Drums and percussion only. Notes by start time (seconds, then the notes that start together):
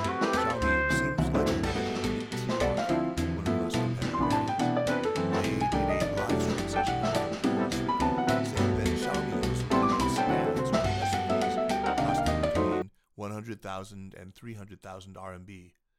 0.04 ride
0.21 snare
0.33 hi-hat pedal, ride
0.50 ride
0.62 ride
0.90 hi-hat pedal, mid tom
1.18 mid tom
1.34 floor tom
1.46 snare, hi-hat pedal
1.63 kick, crash
1.84 snare
1.94 snare
2.04 hi-hat pedal, ride
2.20 ride
2.32 ride
2.48 snare
2.60 hi-hat pedal, ride
2.77 snare, ride
2.89 ride
3.17 hi-hat pedal, ride
3.46 ride
3.73 hi-hat pedal, ride
4.02 snare, ride
4.19 kick
4.30 hi-hat pedal, ride
4.47 ride
4.59 ride
4.87 hi-hat pedal, ride
5.03 ride
5.15 ride
5.33 snare
5.44 hi-hat pedal, ride
5.60 ride
5.72 ride
6.00 hi-hat pedal, ride
6.17 ride
6.29 ride
6.39 snare
6.48 snare
6.58 hi-hat pedal, ride
6.86 ride
7.03 snare
7.14 hi-hat pedal, ride
7.31 snare
7.43 ride
7.72 hi-hat pedal, ride
8.00 ride
8.28 hi-hat pedal, ride
8.45 ride
8.57 snare, ride
8.74 kick
8.85 hi-hat pedal, ride
9.02 ride
9.14 ride
9.43 hi-hat pedal, ride
9.60 ride
9.71 ride
9.87 snare
9.99 hi-hat pedal, ride
10.16 ride
10.56 hi-hat pedal
10.72 snare
10.84 kick, crash
11.12 hi-hat pedal, ride
11.29 ride
11.41 ride
11.69 hi-hat pedal, ride
11.86 ride
11.97 ride
12.26 hi-hat pedal, ride
12.43 ride
12.55 ride